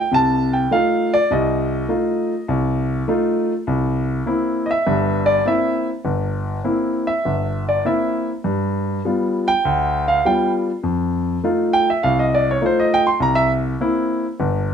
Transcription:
grand piano
Already playing: G5
0.11 C2 C3 A5
0.53 G5
0.71 A3 D#4 F4 F5
1.13 D5
1.30 C2 C3 D#5
1.88 A3 D#4 F4
2.48 C2
3.08 A3 D#4 F4
3.67 C2
4.26 A#3 C4 E4
4.66 D#5
4.71 E5
4.87 G1 G2
5.26 D5
5.45 A#3 C4 E4 E5
6.05 G1
6.64 A#3 C4 E4
7.07 E5
7.25 G1
7.69 D5
7.85 A#3 C4 E4 E5
8.44 G2
9.05 G3 B3 F4
9.48 G5
9.65 D2
10.08 F5
10.25 G3 B3 F4 G5
10.83 F2
11.44 A3 D#4 F4
11.73 G5
11.90 E5
12.03 C2 F5
12.19 D#5
12.35 D5
12.51 C#5
12.62 A3 D#4 F4
12.66 C5
12.80 D#5
12.94 G5
13.07 C6
13.20 C2 A#5
13.35 E5
13.81 A#3 C4 E4
14.40 G1

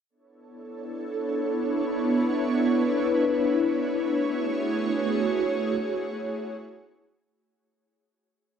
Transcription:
ambient pad
0.10 B3 D4 E4 A4 C#5
1.89 B4
3.68 A3 F#4 G#4 C#5

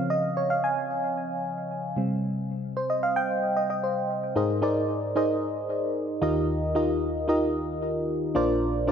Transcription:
fm electric piano
Already playing: C#3 F3 C4 F5
0.10 D#5
0.37 C#5
0.50 F5
0.64 G#5
1.96 C3 G3 C4
2.77 C5
2.90 D#5
3.03 F5
3.16 G5
3.57 D#5
3.70 D#5
3.84 C5
4.36 G#2 D#4 G#4 A#4 C5 D#5
4.62 D#4 G#4 A#4 C5 D5
5.16 D#4 G#4 A#4 C5 D#5
6.22 D#2 D#3 D#4 F4 G4 A#4 D#5
6.75 D#4 F4 G4 A#4 D#5
7.28 D#4 F4 G4 A#4 D#5
8.35 A#1 A#2 D4 F4 A#4 C5 D5
8.87 D4 F4 A#4

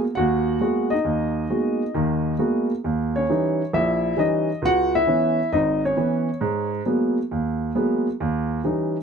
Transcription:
upright piano
0.15 D#2 F#4 F#5
0.60 G#3 A#3 B3 F#4
0.90 D#4 D#5
1.05 D#2
1.50 G#3 A#3 B3 F#4
1.94 D#2 D#3
2.39 G#3 A#3 B3 F#4
2.84 D#2
3.16 C#4 C#5
3.30 E3 G3 C#4 D#4
3.73 A#1 E4 E5
4.17 E3 G3 C#4 D#4 D#5
4.62 C#2 F#4 F#5
4.95 E4 E5
5.07 E3 B3 C#4
5.53 G#1 D#4 D#5
5.85 C#4 C#5
5.97 E3 B3 C#4
6.41 G#2
6.85 F#3 G#3 A#3 B3
7.31 D#2
7.75 F#3 G#3 A#3 B3
8.20 D#2
8.64 E3 G3 C#4 D#4

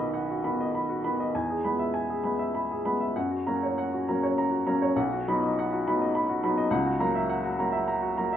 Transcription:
upright piano
Already playing: B1 D#3 B3 F#4 D#5 F#5 B5
0.14 F#5
0.30 F#4
0.44 D#3 B3 B5
0.60 D#5
0.75 B5
0.89 F#4
1.04 D#3 B3 B5
1.20 D#5
1.35 E2 G#5
1.50 G#4
1.64 G#3 B3 B5
1.79 E5
1.94 G#5
2.10 G#4
2.24 G#3 B3 B5
2.39 E5
2.55 B5
2.71 G#4
2.85 G#3 B3 B5
3.00 E5
3.16 F#2 F#5
3.31 F#4
3.47 F#3 A#3 C#4 A#5
3.63 C#5
3.78 F#5
3.93 F#4
4.08 F#3 A#3 C#4 A#5
4.23 C#5
4.38 A#5
4.51 F#4
4.66 F#3 A#3 C#4 A#5
4.82 C#5
4.96 B1 F#5
5.13 F#4
5.28 F#3 B3 D#4 B5
5.43 D#5
5.59 F#5
5.73 F#4
5.88 F#3 B3 D#4 B5
6.02 D#5
6.15 B5
6.29 F#4
6.44 F#3 B3 D#4 B5
6.58 D#5
6.71 C#2 F#5
6.86 F#4
7.00 F#3 A#3 A#5
7.15 E5
7.29 F#5
7.44 F#4
7.59 F#3 A#3 A#5
7.72 E5
7.88 A#5
8.02 F#4
8.17 F#3 A#3 A#5
8.33 E5

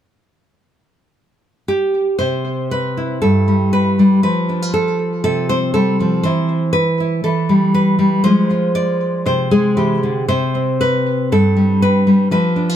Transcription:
nylon-string guitar
1.68 G4
2.19 C3 C5
2.71 B4
2.97 E4
3.22 G2 A4
3.48 G3
3.73 B4
3.99 G3
4.23 F3 B4
4.49 D4
4.62 F4
4.74 A4
5.24 C3 A4
5.49 C4 C5
5.74 G3 A4
6.00 F3
6.23 E3 C5
6.73 B4
7.00 E4
7.24 E3 A4
7.49 G3
7.74 B4
7.99 G3
8.24 F3 G#3 F4 C5
8.51 F4
8.75 D5
9.26 C3 C5
9.51 G#3 G#4
9.77 E3 G4
10.03 D3
10.28 C3 C5
10.55 C4
10.81 B4
11.32 G2 A4
11.57 G3
11.82 B4
12.07 G3
12.31 F3 B4
12.56 D4
12.69 F4

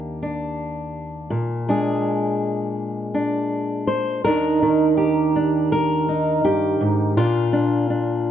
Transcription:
steel-string acoustic guitar
Already playing: D#2 A#3 D4 G4
0.23 D4
1.30 A#2
1.69 G#3 D4 G#4
3.14 D4
3.87 C5
4.24 D#2 D#3 D4 D#4 A#4
4.62 D#3
4.97 G4
5.36 D4
5.72 A#4
6.09 D#4
6.45 G2 G4
6.80 G#2
7.17 A#2 D4 F4
7.53 D4
7.90 D4

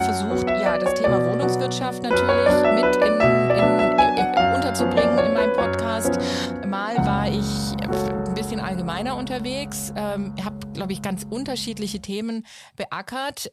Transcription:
grand piano
Already playing: F#2 F#5
0.30 F#3 B3 F#4
0.47 E5
0.66 D5
0.86 C#5
1.04 B2 D5
1.42 F#3 B3 F#4
2.11 F#2 B4
2.29 C#5
2.46 F#3 B3 D4 D5
2.64 E5
2.83 B4
3.02 D5
3.20 B2 E5
3.50 D5
3.59 F#3 B3 D4 E5
3.79 E5
3.98 G#5
4.18 F#5
4.37 F#2 F5
4.79 F3 B3 C#4
4.97 D5
5.18 C#5
5.38 B4
5.58 F#2 C#5
6.04 F3 B3 C#4
6.95 F#1 C#2 F#5
7.88 F#4 A4 C#5

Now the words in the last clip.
versucht, ja, das Thema Wohnungswirtschaft natürlich mit in, in, in unterzubringen in meinem Podcast Mal war ich ein bisschen allgemeiner unterwegs, ähm, habe, glaube ich, ganz unterschiedliche Themen beackert.